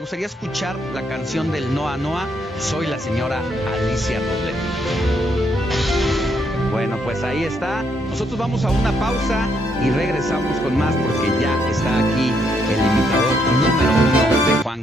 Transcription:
Already playing: C5
0.07 G5
0.24 A5
0.42 C2 C3 G3 E4 G4 C5 E5 G5
0.76 D4 D5
0.93 C4 E4 G4 C5 E5 G5
1.30 A3 A4
1.45 D2 G3 F4 G4 B4 F5 G5
1.97 G3 F4 G4 B4 F5 G5
2.50 E2 G3 E4 G4 C5 E5 G5
2.83 D4 D5
3.00 C4 E4 C5 E5 G5
3.34 B3 B4
3.50 A1 A3 E4 A4 C5 E5
4.00 C2 A3 E4 A4 C5 E5
4.27 B4
4.51 D2 F3 F4 A4 D5 F5
4.85 C4 C5
5.01 B3 B4
5.37 A3 A4
5.53 G1 G2 B3 G4 B4 D5 G5
5.86 F4 F5
6.04 B1 E4 E5
6.38 D4 D5
6.54 C2 C3 G3 E4 G4 E5 G5
6.90 C4 C5
7.08 G1 B3 F4 G4 B4 F5 G5
7.42 D4 D5
7.60 C2 C3 C4 E4 G4 C5 E5 G5
7.69 C3
7.76 C3
7.91 C3
7.99 C3
8.07 C3
8.15 C3
8.22 C3
8.30 C3
8.37 C3
8.44 C3
8.52 C3
8.59 C3
8.68 C2 G3 E4 C5 G5 G6, concert bass drum, crash
8.86 C4 G4 E5
9.04 G3 D4 E4 C5 G5 D6
9.21 C2 C4 G4 E5 C6
9.38 G3 E4 C5 G5
9.55 A3 C4 G4 E5 A5
9.72 D2 G3 D4 F4 B4 G5
9.90 B3 D4 G4 F5
10.07 D4 F4 B4 G5
10.24 D2 G3 B3 D4 G4 F5 G5
10.39 D4 F4 B4 G5
10.59 B3 D4 G4 F5
10.74 E1 E2 G3 E4 C5 E5 G5 G6
10.91 C4 G4 G5
11.08 G3 D4 E4 C5 E5 D6
11.24 E1 E2 C4 G4 G5 C6
11.42 G3 E4 C5 E5
11.58 B3 C4 G4 G5 B5
11.76 A1 A2 A3 C4 E4 A4 E5 A5 E6
11.93 C4 E4 A4 C5
12.10 A3 E4 A4 E5
12.26 A1 A3 C4 E4 A4 C5 A5
12.42 A3 E4 A4 E5
12.61 C4 E4 A4 C5
12.77 C2 G3 C4 E4 C5 E5 G5 E6
12.95 C2 C4 E4 E5
13.11 C2 C4 D4 E4 C5 E5 D6
13.28 C2 C4 E4 C5 E5 C6 E6
13.45 C2 C4 E4 E5
13.62 C2 B3 C4 E4 C5 E5 B5
13.78 D2 A3 C4 D4 F4 A4 C5 D5 A5 F6
13.96 D2 C4 F4 A4 D5
14.12 D2 A3 C4 E4 F4 A4 C5 D5 E6
14.29 D2 C4 D4 F4 A4 C5 D5 D6 F6
14.47 D2 C4 F4 A4 D5

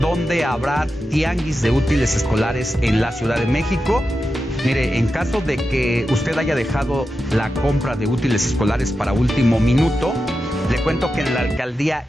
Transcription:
Already playing: D4 E4 G4 B4 D5
0.02 closed hi-hat
0.14 A1, closed hi-hat
0.27 snare, closed hi-hat
0.39 muted fingered electric bass stroke, snare, closed hi-hat
0.51 A2, closed hi-hat
0.63 closed hi-hat
0.76 E2, kick, closed hi-hat
0.84 C#5
0.89 closed hi-hat
1.01 A2, closed hi-hat
1.13 kick, closed hi-hat
1.26 A2, kick, snare, closed hi-hat
1.38 snare, closed hi-hat
1.51 A1, snare, closed hi-hat
1.63 D2 D4 E4 G4 B4 D5, kick, open hi-hat
1.76 D#1, closed hi-hat
1.87 E1 D4 F#4 G4 B4 E5, kick, closed hi-hat, crash
2.00 closed hi-hat
2.12 D4 F#4 G4 A#4, closed hi-hat
2.19 B4
2.24 F#1, snare, closed hi-hat
2.37 snare, closed hi-hat
2.49 F#1
2.61 open hi-hat
2.74 E1, kick, closed hi-hat
2.86 E2 F#5, closed hi-hat
2.99 closed hi-hat
3.12 closed hi-hat
3.23 D2, snare, closed hi-hat
3.35 C#2 D#4 F4 G#4 B4 D#5 G#5, snare, closed hi-hat
3.48 B1, kick, snare, closed hi-hat
3.60 E1 G#4 B4 D#5, kick, closed hi-hat
3.73 F1, closed hi-hat
3.85 F#1 C#4 E4 G4 A#4 E5, kick, closed hi-hat
3.98 closed hi-hat
4.09 C#4 E4 G4 A#4, closed hi-hat
4.23 G1, snare, closed hi-hat
4.34 snare, closed hi-hat
4.48 G1
4.59 E5, open hi-hat
4.72 F#1, kick, closed hi-hat
4.84 F#2, closed hi-hat
4.97 closed hi-hat
5.09 closed hi-hat
5.21 E2, kick, snare, closed hi-hat
5.26 D5
5.33 snare, closed hi-hat
5.45 C#2, snare, closed hi-hat
5.57 B1 C#4 D4 E4 A4 C#5, kick, closed hi-hat
5.71 A#1, closed hi-hat
5.83 B1, closed hi-hat
5.95 closed hi-hat
6.07 B3 D4 E4 A4 D5, closed hi-hat
6.20 C#2, snare, closed hi-hat
6.33 snare, closed hi-hat
6.45 C#2
6.57 open hi-hat
6.69 B1, kick, closed hi-hat
6.82 B2, closed hi-hat
6.94 closed hi-hat
7.07 closed hi-hat
7.19 C#2, snare, closed hi-hat
7.30 F#4 A4 D5, snare, closed hi-hat
7.43 B1, snare, closed hi-hat
7.55 G1 B3 D4 F#4 A4 B4 D5, kick, closed hi-hat
7.68 F#1, closed hi-hat
7.80 G1, closed hi-hat
7.93 closed hi-hat
8.05 B3 D4 F#4 A4, closed hi-hat
8.17 A1, snare, closed hi-hat
8.30 snare, closed hi-hat
8.42 A1, closed hi-hat
8.54 closed hi-hat
8.67 G1, kick, closed hi-hat
8.79 G2, closed hi-hat
8.92 closed hi-hat
9.04 kick, closed hi-hat
9.16 G1, kick, snare, closed hi-hat
9.28 F#1 A#3 D4 E4 A4 D5, snare, closed hi-hat
9.41 E1, snare, closed hi-hat
9.53 A1, kick, open hi-hat
9.66 A#1, closed hi-hat
9.77 B1 D3 A3 B3 C#4 D4 F#4 A4 F#5, kick, closed hi-hat, crash
9.90 closed hi-hat
10.02 closed hi-hat
10.15 B2, snare, closed hi-hat
10.27 E2 C#5, snare, closed hi-hat
10.51 F#2, open hi-hat
10.65 kick, closed hi-hat
10.77 C#5, closed hi-hat
10.89 B2, closed hi-hat
11.01 F#5, closed hi-hat
11.14 B1, snare, closed hi-hat
11.20 D#5
11.25 C#4 D4 F#4 A4 E5, snare, closed hi-hat
11.38 B1, kick, snare, closed hi-hat
11.50 D2, kick, closed hi-hat

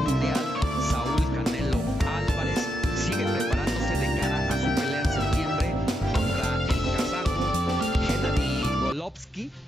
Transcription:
Already playing: C3 A#3 D4 E4 A4 A5
0.06 C2 D4 E5, closed hi-hat
0.21 A#3 C4 D4 E4 C5
0.35 D4, snare, closed hi-hat
0.55 C#5
0.62 D2 A#3 D4 E4 A4 D5, muted clean electric guitar stroke, kick, open hi-hat
0.77 C4
0.90 A#3, kick, closed hi-hat
1.04 A#3 D4 E4 A#4, muted clean electric guitar stroke, snare
1.18 C2, kick, closed hi-hat
1.32 D4
1.46 muted clean electric guitar stroke, snare, closed hi-hat
1.59 A#1 D5
1.73 A1 A#3 E5, kick, open hi-hat
1.86 G#1 C4 G5
1.99 G1 G3 A#3 D4 F4 G4 A4 A#5, kick, closed hi-hat
2.15 muted clean electric guitar stroke
2.28 G1 D4 A5, kick, closed hi-hat
2.42 A#3 C4 D4 F4 A4
2.56 D4, snare, closed hi-hat
2.83 A1 A#3 D4 F4 A4, muted clean electric guitar stroke, kick, snare, closed hi-hat
2.97 C4
3.11 G2 G5, muted clean electric guitar stroke, closed hi-hat
3.24 A#3 D4 F4 A4, snare
3.39 A#3 A#5, closed hi-hat
3.52 G1 A#3, kick
3.66 A1, snare, closed hi-hat
3.79 A#3 C4 D4 F4 G4
3.94 C#2, muted clean electric guitar stroke, open hi-hat
4.08 D4
4.21 C2 C3 A#3 D4 E4 G4 A5, closed hi-hat
4.36 muted clean electric guitar stroke
4.49 C2 D4 G5, closed hi-hat
4.62 A#3 C4 D4 E4 G4
4.77 D4, snare, closed hi-hat
5.04 G1 A#3 D4 E4 G4 E5, muted clean electric guitar stroke, kick, closed hi-hat
5.18 C4, snare
5.31 A#3, kick, closed hi-hat
5.45 A#3 D4 D#4 G4, muted clean electric guitar stroke
5.52 E4
5.60 A1, kick, closed hi-hat
5.73 C4
5.87 muted clean electric guitar stroke, snare, closed hi-hat
6.01 G1 A#3 D4 E4 G4
6.14 F1 F3 A3 C4 D4 G4 A4 F5, kick, open hi-hat
6.28 F#1 C4
6.43 F1, closed hi-hat
6.56 muted clean electric guitar stroke
6.69 F1 D4 E5, kick, closed hi-hat
6.84 C4 D4 G4 A4
6.97 D4, snare, closed hi-hat
7.25 G1 C4 D4 G4 A4 D5, muted clean electric guitar stroke, kick, snare, closed hi-hat
7.39 C4, snare
7.53 F2, muted clean electric guitar stroke, closed hi-hat
7.66 C4 D4 G4 A4, snare
7.80 A3 F5, closed hi-hat
7.94 F1 A3, kick
8.08 G1, snare, closed hi-hat
8.22 C4 D4 G4 A4
8.36 C2 C3 A#3 D4 E4 G4, muted clean electric guitar stroke, kick, open hi-hat
8.43 A4
8.50 D4
8.63 C2 D5, closed hi-hat
8.78 muted clean electric guitar stroke

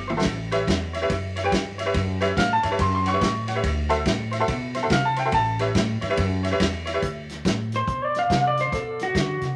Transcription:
Already playing: G1 D6
0.08 C5 E5, high tom
0.17 F#4 A4 C5 E5
0.21 A1, kick, snare, ride
0.26 snare
0.51 G4 B4 C#5 E5, snare, ride
0.67 E2, kick, snare, ride
0.93 C#5 E5, snare, ride
1.02 G4 B4 C#5 E5
1.10 F#2, kick, snare, ride
1.36 C#5 E5, snare, ride
1.44 G4 B4 C#5 G5
1.52 G2, kick, snare, ride
1.78 C#5 E5, snare, ride
1.85 G4 B4 C#5 E5
1.94 F#2, kick, snare, ride
2.21 G4 B4 C#5 E5, snare, ride
2.37 A2 F5, kick, snare, ride
2.53 A5
2.63 G2 C#5 E5, snare, ride
2.71 G4 B4 C#5 E5
2.79 F#2 C6, kick, snare, ride
2.95 C6
3.06 C#5 F#5 C#6, snare, ride
3.13 G4 B4 C#5 E5
3.21 A2, kick, snare, ride
3.47 C#5 F#5, snare, ride
3.55 G4 B4 C#5 E5
3.64 D2, kick, snare, ride
3.89 F#4 A4 C5 E5, snare, ride
4.05 A2, kick, snare, ride
4.31 C5 E5, snare, ride
4.39 F#4 A4 C5 E5
4.48 B2, kick, snare, ride
4.75 C5 E5, snare, ride
4.82 F#4 A4 C5 E5
4.90 C3 F5, kick, snare, ride
5.05 A5
5.16 C5 E5 G5, snare, ride
5.25 F#4 A4 C5 E5
5.32 A1 A5, kick, snare, ride
5.59 G4 B4 C#5 E5, snare, ride
5.75 A2, kick, snare, ride
6.01 G2 C#5 E5, snare, ride
6.09 G4 B4 C#5 E5
6.17 F#2, kick, snare, ride
6.43 C#5 E5, snare, ride
6.51 G4 B4 C#5 E5
6.60 E2, kick, snare, ride
6.86 C#5 E5, snare, ride
6.94 G4 B4 C#5 E5
7.02 D2, kick, closed hi-hat
7.29 snare, closed hi-hat
7.45 A2, kick, snare, closed hi-hat
7.72 C5, snare, closed hi-hat
7.88 B2, kick, closed hi-hat
8.05 D5
8.15 snare, closed hi-hat
8.19 F5
8.30 C3, kick, snare, closed hi-hat
8.47 D5
8.57 C5, snare, closed hi-hat
8.72 B2 A4, kick, snare, closed hi-hat
8.99 F#4, snare, closed hi-hat
9.15 D3, kick, snare, closed hi-hat
9.41 C3, snare, closed hi-hat

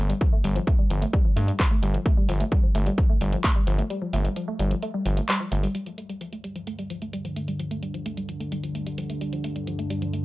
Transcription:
0.00 G1
0.09 G3, closed hi-hat
0.21 F3, kick, closed hi-hat
0.33 A3
0.44 G1 G3, open hi-hat
0.56 F3, closed hi-hat
0.67 A3, kick, closed hi-hat
0.79 G3
0.90 G1 F3, open hi-hat
1.02 A3, closed hi-hat
1.13 G3, kick, closed hi-hat
1.25 F3
1.36 G2 A3, open hi-hat
1.48 G3, closed hi-hat
1.59 F3, kick, clap, closed hi-hat
1.71 A3
1.83 G1 G3, open hi-hat
1.94 F3, closed hi-hat
2.06 A3, kick, closed hi-hat
2.17 G3
2.29 G1 F3, open hi-hat
2.40 A3, closed hi-hat
2.52 G3, kick, closed hi-hat
2.63 F3
2.75 G1 A3, open hi-hat
2.86 G3, closed hi-hat
2.98 F3, kick, closed hi-hat
3.10 A3
3.21 G1 G3, open hi-hat
3.33 F3, closed hi-hat
3.44 A3, kick, clap, closed hi-hat
3.56 G3
3.67 G1 F3, open hi-hat
3.79 A3, closed hi-hat
3.90 G3, closed hi-hat
4.02 F3
4.13 G1 A3, open hi-hat
4.25 G3, closed hi-hat
4.36 F3, closed hi-hat
4.48 A3
4.59 G1 G3, open hi-hat
4.71 F3, closed hi-hat
4.83 A3, closed hi-hat
4.94 G3
5.06 G1 F3, open hi-hat
5.17 A3, closed hi-hat
5.29 G3, clap, closed hi-hat
5.40 F3
5.52 G1 A3, open hi-hat
5.63 G3, open hi-hat
5.75 G2 D3 G3, closed hi-hat
5.86 F3, closed hi-hat
5.98 A3, closed hi-hat
6.09 G3, closed hi-hat
6.21 F3, closed hi-hat
6.33 A3, closed hi-hat
6.44 G3, closed hi-hat
6.56 F3, closed hi-hat
6.67 A3, closed hi-hat
6.79 G3, closed hi-hat
6.90 F3, closed hi-hat
7.02 A3, closed hi-hat
7.13 G3, closed hi-hat
7.25 F3, closed hi-hat
7.36 A3, closed hi-hat
7.48 G3, closed hi-hat
7.59 F3, closed hi-hat
7.71 A3, closed hi-hat
7.83 G3, closed hi-hat
7.94 F3, closed hi-hat
8.06 A3, closed hi-hat
8.17 G3, closed hi-hat
8.29 F3, closed hi-hat
8.40 A3, closed hi-hat
8.52 G3, closed hi-hat
8.63 F3, closed hi-hat
8.75 A3, closed hi-hat
8.87 G3, closed hi-hat
8.98 F3, closed hi-hat
9.10 A3, closed hi-hat
9.21 G3, closed hi-hat
9.33 F3, closed hi-hat
9.44 A3, closed hi-hat
9.56 G3, closed hi-hat
9.67 F3, closed hi-hat
9.79 A3, closed hi-hat
9.90 G3, closed hi-hat
10.02 F3, closed hi-hat
10.13 A3, closed hi-hat

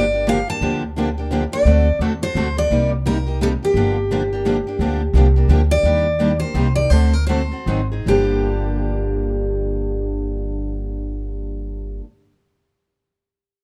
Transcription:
Already playing: G1 D5
0.14 A#3 D4 G4
0.27 D3 F3 A#3 D4 G4 F5
0.48 A#3 D4 G4 A5
0.61 D2 D3 F3 A#3 D4 G4
0.98 D3 F3 A#3 D4 G4
1.18 A#3 D4 G4
1.32 D3 F3 A#3 D4 G4
1.52 A#3 D4 G4 D5
1.65 D2 D3 A3 C4 F#4 A4
1.99 D#2 D3 A3 C4 F#4 A4
2.22 C4 F#4 A4 C5
2.35 D2 D3 A3 C4 F#4 A4
2.57 C4 F#4 A4 D5
2.70 C2 C3 G3 A#3 D#4 G4
3.06 C3 G3 A#3 D#4 G4 A#4
3.27 A#3 D#4 G4
3.41 C3 G3 A#3 D#4 G4 A4
3.63 A#3 D#4 G4
3.74 G1 D3 F3 A#3 D4 G4
4.12 D3 F3 A#3 D4 G4
4.33 A#3 D4 G4
4.46 D3 F3 A#3 D4 G4
4.67 A#3 D4 G4
4.79 D2 D3 F3 A#3 D4 G4
5.13 C2 D3 F3 A#3 D4
5.18 G4
5.36 A#3 D4 G4
5.48 D2 D3 F3 A#3 D4 G4
5.71 A#3 D4 G4 D5
5.83 D#2 D#3 G3 A#3 D4 G4
6.19 D#3 G3 A#3 D4 G4
6.40 A#3 D4 G4 C5
6.54 C2 C3 G3 A#3 D#4 G4
6.75 A#3 D#4 G4 D5
6.90 D2 D3 A3 C4 F#4 A4 C5
7.13 A#4
7.27 D3 A3 C4 F#4 A4 C5
7.51 C4 F#4 A4
7.66 G#1 D#3 F#3 C4 D#4 G#4
7.92 C4 D#4 G#4
8.06 G1 G2 D3 F3 A#3 D4 G4

